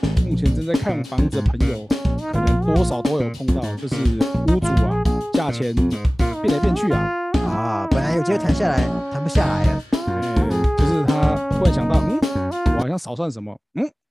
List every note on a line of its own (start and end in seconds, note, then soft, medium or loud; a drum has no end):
0.03 0.17 G#1 medium
0.03 snare medium
0.16 0.41 A#1 loud
0.16 kick loud
0.16 closed hi-hat medium
0.16 tambourine soft
0.31 closed hi-hat soft
0.45 0.58 A#1 medium
0.45 kick loud
0.45 closed hi-hat medium
0.45 tambourine medium
0.61 closed hi-hat medium
0.74 muted slap bass stroke soft
0.74 snare loud
0.74 tambourine loud
0.89 1.01 A#2 medium
0.89 closed hi-hat soft
1.04 snare soft
1.04 closed hi-hat medium
1.04 tambourine medium
1.18 1.30 F2 medium
1.18 kick medium
1.18 closed hi-hat medium
1.32 1.44 G#2 loud
1.32 closed hi-hat medium
1.32 tambourine medium
1.46 kick medium
1.60 1.73 A#2 medium
1.60 kick loud
1.60 snare soft
1.60 open hi-hat medium
1.60 tambourine medium
1.75 closed hi-hat medium
1.90 2.22 C#4 medium
1.90 muted slap bass stroke soft
1.90 snare loud
1.90 tambourine medium
2.04 2.16 A#1 loud
2.04 kick loud
2.04 snare soft
2.04 closed hi-hat soft
2.18 2.34 D#4 medium
2.18 closed hi-hat medium
2.18 tambourine soft
2.33 2.47 G#1 loud
2.33 2.66 F4 loud
2.33 closed hi-hat medium
2.47 2.71 A#1 loud
2.47 kick loud
2.47 closed hi-hat medium
2.62 2.78 G#4 loud
2.62 closed hi-hat soft
2.76 2.88 A#1 loud
2.76 3.05 F4 medium
2.76 kick medium
2.76 closed hi-hat medium
2.76 tambourine medium
2.91 closed hi-hat medium
3.05 muted slap bass stroke soft
3.05 snare loud
3.05 tambourine loud
3.19 3.31 A#2 medium
3.19 closed hi-hat soft
3.34 closed hi-hat medium
3.34 tambourine medium
3.48 3.60 F2 medium
3.48 kick medium
3.48 closed hi-hat medium
3.62 3.74 G#2 loud
3.62 closed hi-hat medium
3.62 tambourine medium
3.77 snare soft
3.77 closed hi-hat soft
3.91 4.03 A#2 loud
3.91 snare soft
3.91 open hi-hat medium
3.91 tambourine medium
4.05 kick medium
4.05 snare soft
4.05 closed hi-hat medium
4.20 4.46 C#4 medium
4.20 muted slap bass stroke soft
4.20 snare loud
4.20 tambourine medium
4.34 4.46 A#1 loud
4.34 closed hi-hat soft
4.48 4.54 D#4 medium
4.48 kick medium
4.48 closed hi-hat medium
4.62 4.77 G#1 loud
4.62 4.92 F4 loud
4.62 snare soft
4.62 closed hi-hat medium
4.77 5.01 A#1 loud
4.77 kick loud
4.77 closed hi-hat medium
4.91 5.05 G#4 loud
4.91 closed hi-hat soft
5.05 5.17 A#1 loud
5.05 5.32 G#4 medium
5.05 kick loud
5.05 closed hi-hat medium
5.05 tambourine medium
5.21 closed hi-hat medium
5.34 muted slap bass stroke soft
5.34 snare loud
5.34 tambourine loud
5.48 5.60 A#2 medium
5.48 closed hi-hat soft
5.62 closed hi-hat medium
5.62 tambourine medium
5.77 5.89 F2 medium
5.77 kick medium
5.77 closed hi-hat medium
5.90 6.04 G#2 loud
5.90 closed hi-hat medium
5.90 tambourine medium
6.05 kick medium
6.05 closed hi-hat soft
6.19 6.32 A#2 loud
6.19 6.37 F4 loud
6.19 kick medium
6.19 snare soft
6.19 open hi-hat medium
6.19 tambourine medium
6.33 6.50 D#4 medium
6.33 closed hi-hat medium
6.48 6.78 F4 loud
6.48 muted slap bass stroke soft
6.48 snare loud
6.48 tambourine loud
6.62 6.75 A#1 loud
6.62 kick loud
6.62 snare soft
6.62 closed hi-hat soft
6.76 6.90 G#4 loud
6.76 closed hi-hat medium
6.76 tambourine soft
6.90 7.04 G#1 medium
6.90 7.36 F4 loud
6.90 closed hi-hat medium
7.34 7.54 A#1 medium
7.34 7.49 G#4 loud
7.34 kick loud
7.34 snare loud
7.34 crash medium
7.48 7.91 E4 loud
7.90 8.11 A#1 loud
7.90 8.05 D#4 medium
7.90 kick loud
7.90 snare loud
8.04 8.19 E4 medium
8.18 8.35 F4 loud
8.34 8.51 D#4 medium
8.49 8.69 A#1 loud
8.49 8.78 C#4 medium
8.49 kick loud
8.49 snare loud
8.77 8.97 A#1 loud
8.77 kick loud
8.77 snare loud
8.77 crash medium
8.82 9.33 C#4 medium
9.35 9.59 F#1 loud
9.35 9.63 D#4 loud
9.35 kick loud
9.35 crash loud
9.50 closed hi-hat soft
9.64 9.76 F#1 medium
9.64 9.78 D#4 medium
9.64 kick loud
9.64 closed hi-hat medium
9.64 tambourine medium
9.79 closed hi-hat medium
9.93 10.44 F4 medium
9.93 muted slap bass stroke soft
9.93 snare loud
9.93 tambourine loud
10.07 10.19 F#2 medium
10.07 closed hi-hat soft
10.22 snare soft
10.22 closed hi-hat medium
10.22 tambourine medium
10.36 10.48 D#2 medium
10.36 kick medium
10.36 closed hi-hat medium
10.43 10.52 A#4 medium
10.50 10.62 F2 loud
10.50 11.07 G#4 loud
10.50 closed hi-hat medium
10.50 tambourine medium
10.64 kick medium
10.64 closed hi-hat soft
10.79 10.91 F#2 medium
10.79 kick loud
10.79 snare soft
10.79 open hi-hat medium
10.79 tambourine medium
10.94 closed hi-hat medium
11.07 11.67 C#4 medium
11.07 muted slap bass stroke soft
11.07 snare loud
11.07 tambourine medium
11.22 11.34 G#1 loud
11.22 kick medium
11.22 snare soft
11.22 closed hi-hat soft
11.36 closed hi-hat medium
11.50 11.62 F1 medium
11.50 closed hi-hat medium
11.65 11.89 F#1 loud
11.65 12.22 D#4 loud
11.65 kick loud
11.65 closed hi-hat medium
11.65 tambourine soft
11.81 closed hi-hat soft
11.94 12.06 F#1 medium
11.94 kick loud
11.94 closed hi-hat medium
11.94 tambourine medium
12.09 closed hi-hat medium
12.21 12.53 C#4 medium
12.21 muted slap bass stroke soft
12.21 snare loud
12.21 tambourine loud
12.35 12.48 F#2 medium
12.35 closed hi-hat soft
12.51 12.82 F4 loud
12.51 closed hi-hat medium
12.51 tambourine medium
12.66 12.77 D#2 medium
12.66 kick medium
12.66 closed hi-hat medium
12.79 12.83 F2 loud
12.79 tambourine medium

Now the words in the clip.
目前正在看房子的朋友，可能多少都有碰到，就是屋主啊，价钱变来变去啊，啊，本来有机会谈下来，谈不下来了。哎，就是他突然想到，嗯，我好像少算什么，嗯，